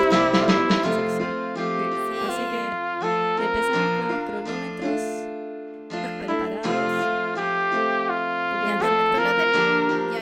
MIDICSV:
0, 0, Header, 1, 7, 480
1, 0, Start_track
1, 0, Key_signature, -1, "major"
1, 0, Tempo, 724638
1, 554, Time_signature, 4, 2, 24, 8
1, 6753, End_track
2, 0, Start_track
2, 0, Title_t, "Mandolin"
2, 0, Program_c, 0, 25
2, 0, Note_on_c, 0, 55, 85
2, 0, Note_on_c, 0, 72, 60
2, 76, Note_on_c, 0, 76, 67
2, 313, Note_off_c, 0, 72, 0
2, 316, Note_on_c, 0, 72, 59
2, 612, Note_off_c, 0, 55, 0
2, 612, Note_off_c, 0, 76, 0
2, 944, Note_off_c, 0, 72, 0
2, 6753, End_track
3, 0, Start_track
3, 0, Title_t, "Trumpet"
3, 0, Program_c, 1, 56
3, 0, Note_on_c, 1, 64, 90
3, 274, Note_off_c, 1, 64, 0
3, 278, Note_on_c, 1, 65, 57
3, 317, Note_on_c, 1, 64, 84
3, 327, Note_off_c, 1, 65, 0
3, 558, Note_on_c, 1, 65, 70
3, 568, Note_off_c, 1, 64, 0
3, 792, Note_off_c, 1, 65, 0
3, 796, Note_on_c, 1, 65, 65
3, 1018, Note_off_c, 1, 65, 0
3, 1038, Note_on_c, 1, 67, 74
3, 1519, Note_on_c, 1, 65, 78
3, 1529, Note_off_c, 1, 67, 0
3, 2006, Note_on_c, 1, 69, 83
3, 2016, Note_off_c, 1, 65, 0
3, 2243, Note_on_c, 1, 70, 84
3, 2253, Note_off_c, 1, 69, 0
3, 2958, Note_off_c, 1, 70, 0
3, 4164, Note_on_c, 1, 64, 64
3, 4270, Note_off_c, 1, 64, 0
3, 4407, Note_on_c, 1, 65, 73
3, 4854, Note_off_c, 1, 65, 0
3, 4884, Note_on_c, 1, 67, 76
3, 5363, Note_on_c, 1, 65, 83
3, 5372, Note_off_c, 1, 67, 0
3, 5844, Note_on_c, 1, 69, 87
3, 5854, Note_off_c, 1, 65, 0
3, 6085, Note_on_c, 1, 70, 92
3, 6095, Note_off_c, 1, 69, 0
3, 6753, Note_off_c, 1, 70, 0
3, 6753, End_track
4, 0, Start_track
4, 0, Title_t, "Upright piano"
4, 0, Program_c, 2, 0
4, 0, Control_c, 2, 64, 127
4, 0, Note_on_c, 2, 60, 76
4, 0, Note_on_c, 2, 64, 66
4, 0, Note_on_c, 2, 67, 84
4, 256, Note_off_c, 2, 60, 0
4, 260, Note_off_c, 2, 64, 0
4, 264, Note_off_c, 2, 67, 0
4, 564, Control_c, 2, 64, 0
4, 6753, End_track
5, 0, Start_track
5, 0, Title_t, "Steel-string acoustic guitar"
5, 0, Program_c, 3, 25
5, 0, Note_on_c, 3, 48, 75
5, 0, Note_on_c, 3, 60, 89
5, 0, Note_on_c, 3, 64, 85
5, 0, Note_on_c, 3, 67, 89
5, 68, Note_on_c, 3, 55, 67
5, 74, Note_off_c, 3, 60, 0
5, 75, Note_off_c, 3, 48, 0
5, 76, Note_off_c, 3, 64, 0
5, 77, Note_on_c, 3, 60, 71
5, 83, Note_off_c, 3, 67, 0
5, 84, Note_on_c, 3, 64, 72
5, 91, Note_on_c, 3, 67, 78
5, 551, Note_off_c, 3, 55, 0
5, 552, Note_on_c, 3, 41, 63
5, 557, Note_on_c, 3, 48, 66
5, 558, Note_on_c, 3, 53, 66
5, 559, Note_off_c, 3, 64, 0
5, 560, Note_off_c, 3, 60, 0
5, 563, Note_off_c, 3, 67, 0
5, 563, Note_on_c, 3, 57, 68
5, 565, Note_on_c, 3, 60, 68
5, 568, Note_on_c, 3, 65, 64
5, 784, Note_off_c, 3, 65, 0
5, 792, Note_on_c, 3, 65, 45
5, 793, Note_off_c, 3, 41, 0
5, 793, Note_off_c, 3, 60, 0
5, 795, Note_off_c, 3, 48, 0
5, 796, Note_off_c, 3, 53, 0
5, 798, Note_off_c, 3, 57, 0
5, 801, Note_on_c, 3, 60, 38
5, 809, Note_on_c, 3, 57, 36
5, 814, Note_on_c, 3, 53, 35
5, 1022, Note_off_c, 3, 53, 0
5, 1030, Note_on_c, 3, 53, 47
5, 1031, Note_off_c, 3, 57, 0
5, 1033, Note_off_c, 3, 65, 0
5, 1037, Note_off_c, 3, 60, 0
5, 1039, Note_on_c, 3, 57, 49
5, 1047, Note_on_c, 3, 60, 47
5, 1051, Note_on_c, 3, 65, 51
5, 1260, Note_off_c, 3, 65, 0
5, 1268, Note_on_c, 3, 65, 40
5, 1270, Note_off_c, 3, 60, 0
5, 1272, Note_off_c, 3, 53, 0
5, 1277, Note_off_c, 3, 57, 0
5, 1278, Note_on_c, 3, 60, 39
5, 1285, Note_on_c, 3, 57, 34
5, 1292, Note_on_c, 3, 53, 36
5, 1988, Note_off_c, 3, 53, 0
5, 1991, Note_on_c, 3, 53, 46
5, 1996, Note_off_c, 3, 57, 0
5, 1996, Note_off_c, 3, 60, 0
5, 1999, Note_on_c, 3, 57, 47
5, 2004, Note_on_c, 3, 60, 48
5, 2011, Note_off_c, 3, 65, 0
5, 2013, Note_on_c, 3, 65, 52
5, 2225, Note_off_c, 3, 65, 0
5, 2232, Note_off_c, 3, 53, 0
5, 2232, Note_off_c, 3, 60, 0
5, 2233, Note_on_c, 3, 65, 45
5, 2236, Note_off_c, 3, 57, 0
5, 2240, Note_on_c, 3, 60, 40
5, 2256, Note_on_c, 3, 53, 36
5, 2469, Note_off_c, 3, 53, 0
5, 2472, Note_on_c, 3, 46, 63
5, 2473, Note_off_c, 3, 65, 0
5, 2477, Note_off_c, 3, 60, 0
5, 2477, Note_on_c, 3, 53, 70
5, 2483, Note_on_c, 3, 62, 65
5, 2486, Note_on_c, 3, 65, 79
5, 2702, Note_off_c, 3, 65, 0
5, 2710, Note_on_c, 3, 65, 41
5, 2713, Note_off_c, 3, 46, 0
5, 2714, Note_off_c, 3, 62, 0
5, 2715, Note_off_c, 3, 53, 0
5, 2722, Note_on_c, 3, 62, 39
5, 2950, Note_on_c, 3, 53, 51
5, 2952, Note_off_c, 3, 65, 0
5, 2956, Note_off_c, 3, 62, 0
5, 2957, Note_on_c, 3, 57, 52
5, 2964, Note_on_c, 3, 62, 58
5, 2972, Note_on_c, 3, 65, 63
5, 3182, Note_off_c, 3, 65, 0
5, 3189, Note_on_c, 3, 65, 50
5, 3192, Note_off_c, 3, 53, 0
5, 3193, Note_off_c, 3, 62, 0
5, 3196, Note_off_c, 3, 57, 0
5, 3201, Note_on_c, 3, 62, 43
5, 3213, Note_on_c, 3, 57, 41
5, 3908, Note_on_c, 3, 53, 51
5, 3914, Note_off_c, 3, 57, 0
5, 3916, Note_on_c, 3, 57, 57
5, 3918, Note_off_c, 3, 62, 0
5, 3925, Note_on_c, 3, 62, 54
5, 3927, Note_off_c, 3, 65, 0
5, 3930, Note_on_c, 3, 65, 63
5, 4151, Note_off_c, 3, 53, 0
5, 4153, Note_off_c, 3, 62, 0
5, 4155, Note_off_c, 3, 57, 0
5, 4160, Note_on_c, 3, 62, 42
5, 4162, Note_off_c, 3, 65, 0
5, 4170, Note_on_c, 3, 57, 41
5, 4392, Note_on_c, 3, 41, 61
5, 4394, Note_off_c, 3, 57, 0
5, 4395, Note_on_c, 3, 48, 70
5, 4398, Note_off_c, 3, 62, 0
5, 4398, Note_on_c, 3, 53, 74
5, 4402, Note_on_c, 3, 57, 71
5, 4403, Note_on_c, 3, 60, 82
5, 4407, Note_on_c, 3, 65, 76
5, 4623, Note_off_c, 3, 65, 0
5, 4631, Note_off_c, 3, 60, 0
5, 4631, Note_on_c, 3, 65, 48
5, 4634, Note_off_c, 3, 41, 0
5, 4635, Note_off_c, 3, 48, 0
5, 4637, Note_off_c, 3, 53, 0
5, 4639, Note_off_c, 3, 57, 0
5, 4639, Note_on_c, 3, 60, 43
5, 4648, Note_on_c, 3, 57, 39
5, 4653, Note_on_c, 3, 53, 37
5, 4862, Note_off_c, 3, 53, 0
5, 4870, Note_on_c, 3, 53, 47
5, 4871, Note_off_c, 3, 57, 0
5, 4873, Note_off_c, 3, 65, 0
5, 4877, Note_off_c, 3, 60, 0
5, 4879, Note_on_c, 3, 57, 50
5, 4886, Note_on_c, 3, 60, 52
5, 4892, Note_on_c, 3, 65, 53
5, 5102, Note_off_c, 3, 65, 0
5, 5110, Note_off_c, 3, 60, 0
5, 5110, Note_on_c, 3, 65, 42
5, 5112, Note_off_c, 3, 53, 0
5, 5117, Note_off_c, 3, 57, 0
5, 5118, Note_on_c, 3, 60, 39
5, 5126, Note_on_c, 3, 57, 39
5, 5133, Note_on_c, 3, 53, 38
5, 5827, Note_off_c, 3, 53, 0
5, 5829, Note_on_c, 3, 53, 46
5, 5832, Note_off_c, 3, 57, 0
5, 5837, Note_off_c, 3, 60, 0
5, 5840, Note_on_c, 3, 57, 54
5, 5846, Note_on_c, 3, 60, 53
5, 5851, Note_off_c, 3, 65, 0
5, 5854, Note_on_c, 3, 65, 55
5, 6063, Note_off_c, 3, 65, 0
5, 6070, Note_on_c, 3, 65, 44
5, 6072, Note_off_c, 3, 53, 0
5, 6072, Note_off_c, 3, 60, 0
5, 6078, Note_off_c, 3, 57, 0
5, 6080, Note_on_c, 3, 60, 45
5, 6092, Note_on_c, 3, 53, 37
5, 6313, Note_off_c, 3, 53, 0
5, 6313, Note_off_c, 3, 65, 0
5, 6314, Note_on_c, 3, 43, 65
5, 6316, Note_on_c, 3, 50, 65
5, 6318, Note_off_c, 3, 60, 0
5, 6321, Note_on_c, 3, 53, 66
5, 6324, Note_on_c, 3, 58, 70
5, 6327, Note_on_c, 3, 62, 69
5, 6330, Note_on_c, 3, 67, 73
5, 6543, Note_off_c, 3, 67, 0
5, 6550, Note_off_c, 3, 62, 0
5, 6551, Note_on_c, 3, 67, 46
5, 6555, Note_off_c, 3, 43, 0
5, 6556, Note_off_c, 3, 50, 0
5, 6558, Note_off_c, 3, 53, 0
5, 6558, Note_off_c, 3, 58, 0
5, 6558, Note_on_c, 3, 62, 45
5, 6566, Note_on_c, 3, 58, 42
5, 6573, Note_on_c, 3, 53, 39
5, 6753, Note_off_c, 3, 53, 0
5, 6753, Note_off_c, 3, 58, 0
5, 6753, Note_off_c, 3, 62, 0
5, 6753, Note_off_c, 3, 67, 0
5, 6753, End_track
6, 0, Start_track
6, 0, Title_t, "Upright bass"
6, 0, Program_c, 4, 32
6, 0, Note_on_c, 4, 36, 99
6, 288, Note_off_c, 4, 36, 0
6, 312, Note_on_c, 4, 31, 80
6, 534, Note_off_c, 4, 31, 0
6, 6753, End_track
7, 0, Start_track
7, 0, Title_t, "Drums"
7, 75, Note_on_c, 9, 82, 65
7, 78, Note_on_c, 9, 38, 57
7, 141, Note_off_c, 9, 82, 0
7, 144, Note_off_c, 9, 38, 0
7, 219, Note_on_c, 9, 82, 54
7, 221, Note_on_c, 9, 38, 69
7, 286, Note_off_c, 9, 82, 0
7, 287, Note_off_c, 9, 38, 0
7, 317, Note_on_c, 9, 82, 50
7, 318, Note_on_c, 9, 38, 90
7, 383, Note_off_c, 9, 82, 0
7, 384, Note_off_c, 9, 38, 0
7, 461, Note_on_c, 9, 82, 52
7, 462, Note_on_c, 9, 38, 90
7, 527, Note_off_c, 9, 82, 0
7, 528, Note_off_c, 9, 38, 0
7, 6753, End_track
0, 0, End_of_file